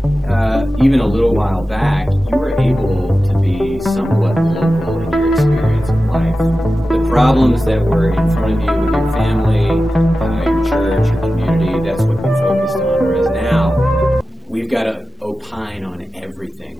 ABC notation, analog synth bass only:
X:1
M:4/4
L:1/8
Q:1/4=118
K:Aphr
V:1 name="Analog synth bass" clef=bass
D, G,, D C, G,, G,, z D, | G,, D C, G,, G,, G,, G,, G, | A,, E, E, A,, E D, A,, A,, | E, E, A,, E D, A,, A,, E, |
E, A,, E D, A,, A,, E, E, | A,, E D, A,, A,, E, E, A,, | C, G, G, C G E, C, C, |]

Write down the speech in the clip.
uh, even a little while back, you were able to be somewhat local in your experience of life. The problems that were in front of you with your family, uh, your church, your community, that's what you focused on. Whereas now, we've got to opine on everything.